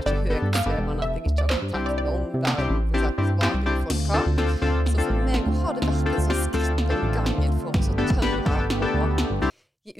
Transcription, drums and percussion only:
0.54 snare medium
0.54 clap loud
1.50 snare medium
1.50 clap loud
2.46 snare medium
2.46 clap loud
3.42 snare medium
3.42 clap loud
3.90 snare soft
3.90 crash medium
4.38 snare medium
4.86 snare medium
5.34 snare medium
5.82 snare medium
6.30 snare medium
6.78 snare medium
7.26 snare medium
7.74 kick loud
7.74 snare medium
8.10 kick medium
8.22 snare medium
8.46 kick loud
8.70 snare medium
9.18 snare medium

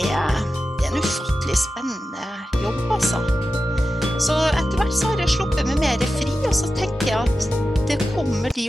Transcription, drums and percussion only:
0.04 snare medium
0.04 clap medium
0.04 closed hi-hat medium
0.29 kick medium
0.29 closed hi-hat medium
0.54 closed hi-hat medium
0.78 kick medium
0.78 closed hi-hat soft
1.04 snare loud
1.04 clap medium
1.04 closed hi-hat medium
1.29 kick medium
1.29 closed hi-hat medium
1.41 snare soft
1.53 kick medium
1.53 crash medium
2.53 kick loud
2.53 crash medium
2.78 closed hi-hat medium
3.03 snare loud
3.03 clap medium
3.03 closed hi-hat medium
3.28 kick medium
3.28 closed hi-hat medium
3.40 snare soft
3.53 closed hi-hat medium
3.78 kick medium
3.78 closed hi-hat medium
4.02 snare medium
4.02 clap medium
4.02 closed hi-hat medium
4.28 closed hi-hat medium
4.52 kick medium
4.52 closed hi-hat medium
4.77 kick medium
4.77 closed hi-hat medium
5.02 snare loud
5.02 clap medium
5.02 closed hi-hat medium
5.27 kick medium
5.27 closed hi-hat medium
5.52 kick medium
5.52 closed hi-hat medium
5.77 kick medium
5.77 closed hi-hat medium
6.01 snare medium
6.01 clap medium
6.01 closed hi-hat medium
6.27 open hi-hat medium
6.51 kick loud
6.51 closed hi-hat medium
6.76 closed hi-hat medium
7.01 snare loud
7.01 clap medium
7.01 closed hi-hat loud
7.26 kick medium
7.26 closed hi-hat medium
7.38 snare soft
7.51 closed hi-hat medium
7.76 kick loud
7.76 closed hi-hat medium
8.00 snare loud
8.00 clap medium
8.00 closed hi-hat loud
8.25 open hi-hat medium

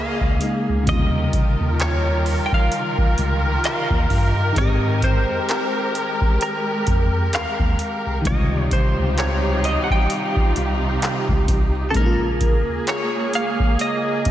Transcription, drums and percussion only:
0.21 kick medium
0.41 closed hi-hat medium
0.87 kick loud
0.87 closed hi-hat medium
1.33 kick loud
1.33 closed hi-hat medium
1.80 clap loud
1.80 closed hi-hat medium
2.26 open hi-hat medium
2.52 kick medium
2.72 closed hi-hat medium
2.98 kick loud
3.18 closed hi-hat medium
3.64 clap loud
3.64 closed hi-hat medium
3.90 kick medium
4.10 kick medium
4.10 open hi-hat medium
4.56 kick loud
4.56 closed hi-hat medium
5.02 kick medium
5.02 closed hi-hat medium
5.49 clap loud
5.49 closed hi-hat medium
5.95 closed hi-hat medium
6.21 kick medium
6.41 closed hi-hat medium
6.87 kick loud
6.87 closed hi-hat medium
7.33 clap loud
7.33 closed hi-hat medium
7.59 kick medium
7.79 closed hi-hat medium
8.25 kick loud
8.25 closed hi-hat medium
8.71 kick medium
8.71 closed hi-hat medium
9.18 clap loud
9.18 closed hi-hat medium
9.64 closed hi-hat medium
9.90 kick medium
10.10 closed hi-hat medium
10.36 kick medium
10.56 closed hi-hat medium
11.02 clap loud
11.02 closed hi-hat medium
11.28 kick medium
11.48 kick medium
11.48 closed hi-hat medium
11.94 kick loud
11.94 closed hi-hat medium
12.41 kick medium
12.41 closed hi-hat medium
12.87 clap loud
12.87 closed hi-hat medium
13.33 closed hi-hat medium
13.60 kick medium
13.79 closed hi-hat medium
14.25 kick loud
14.25 closed hi-hat medium

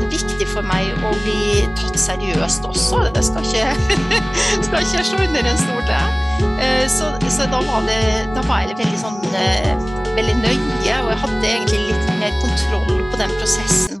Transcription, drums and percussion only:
0.14 closed hi-hat soft
0.31 closed hi-hat medium
0.72 snare loud
0.72 closed hi-hat medium
0.96 snare medium
1.13 open hi-hat medium
1.53 kick loud
1.53 closed hi-hat medium
1.94 snare soft
1.94 closed hi-hat medium
2.34 snare loud
2.34 closed hi-hat medium
2.75 snare medium
2.75 closed hi-hat medium
2.98 kick loud
3.15 kick loud
3.15 closed hi-hat medium
3.38 closed hi-hat soft
3.56 closed hi-hat medium
3.79 kick loud
3.96 snare loud
3.96 closed hi-hat medium
4.20 snare soft
4.37 closed hi-hat medium
4.61 snare soft
4.77 closed hi-hat medium
5.00 closed hi-hat soft
5.18 kick medium
5.18 closed hi-hat medium
5.42 snare soft
5.58 snare loud
5.58 closed hi-hat medium
5.99 snare soft
5.99 closed hi-hat medium
6.40 kick loud
6.40 closed hi-hat medium
6.63 closed hi-hat soft
6.80 closed hi-hat medium
7.21 snare loud
7.21 closed hi-hat medium
7.45 snare medium
7.61 open hi-hat medium
8.02 kick loud
8.02 closed hi-hat medium
8.43 snare soft
8.43 closed hi-hat medium
8.83 snare loud
8.83 closed hi-hat medium
9.23 snare medium
9.23 closed hi-hat medium
9.47 kick medium
9.64 kick loud
9.64 closed hi-hat medium
9.87 closed hi-hat soft
10.05 closed hi-hat medium
10.28 kick loud
10.45 snare loud
10.45 closed hi-hat medium
10.69 snare soft
10.86 closed hi-hat medium
11.10 snare soft
11.27 closed hi-hat medium
11.49 closed hi-hat soft
11.67 kick medium
11.67 closed hi-hat medium
11.91 snare soft
12.07 snare loud
12.07 closed hi-hat medium
12.48 snare soft
12.48 closed hi-hat medium
12.89 kick loud
12.89 closed hi-hat medium
13.12 closed hi-hat soft
13.29 closed hi-hat medium
13.69 snare loud
13.69 closed hi-hat medium

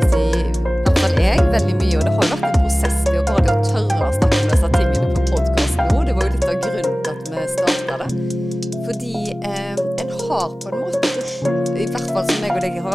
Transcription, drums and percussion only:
0.02 kick loud
0.12 closed hi-hat medium
0.33 cross-stick medium
0.33 closed hi-hat medium
0.54 closed hi-hat medium
0.86 kick medium
0.86 closed hi-hat medium
0.96 finger snap loud
0.96 snare loud
1.07 closed hi-hat medium
1.17 kick medium
1.17 cross-stick loud
1.38 kick loud
1.38 closed hi-hat medium
1.59 closed hi-hat medium
1.80 closed hi-hat soft
1.91 closed hi-hat medium
2.01 closed hi-hat medium
2.22 finger snap loud
2.22 snare loud
2.22 closed hi-hat medium
2.54 kick medium
2.54 closed hi-hat medium
2.85 cross-stick loud
2.85 closed hi-hat medium
3.06 closed hi-hat medium
3.27 closed hi-hat medium
3.38 kick loud
3.48 closed hi-hat medium
3.69 closed hi-hat medium
3.90 closed hi-hat medium
4.22 kick medium
4.22 closed hi-hat medium
4.32 finger snap loud
4.32 snare loud
4.43 closed hi-hat medium
4.50 kick loud
4.50 cross-stick loud
4.50 closed hi-hat medium
4.50 open hi-hat soft
4.57 closed hi-hat medium
4.74 kick loud
4.74 closed hi-hat medium
4.95 closed hi-hat medium
5.16 closed hi-hat soft
5.27 closed hi-hat medium
5.37 closed hi-hat medium
5.58 finger snap loud
5.58 snare loud
5.58 closed hi-hat medium
5.90 kick medium
5.90 closed hi-hat medium
6.21 cross-stick loud
6.21 closed hi-hat medium
6.42 closed hi-hat medium
6.63 closed hi-hat medium
6.84 closed hi-hat medium
7.05 cross-stick medium
7.05 closed hi-hat medium
7.26 closed hi-hat medium
7.58 closed hi-hat medium
7.67 finger snap loud
7.67 snare loud
7.79 closed hi-hat medium
7.89 cross-stick loud
8.09 closed hi-hat medium
8.30 closed hi-hat medium
8.51 closed hi-hat soft
8.63 closed hi-hat medium
8.72 closed hi-hat medium
8.93 closed hi-hat medium
9.25 closed hi-hat medium
9.56 closed hi-hat medium
9.77 closed hi-hat medium
9.98 closed hi-hat medium
10.19 closed hi-hat medium
10.40 closed hi-hat medium
10.61 closed hi-hat medium
10.93 closed hi-hat medium
11.03 finger snap medium
11.03 snare loud
11.14 closed hi-hat medium
11.21 closed hi-hat medium
11.28 closed hi-hat medium
11.45 closed hi-hat medium
11.66 closed hi-hat medium
11.87 closed hi-hat soft
11.98 closed hi-hat medium
12.08 closed hi-hat medium
12.29 finger snap medium
12.29 snare loud
12.29 closed hi-hat medium
12.61 closed hi-hat medium

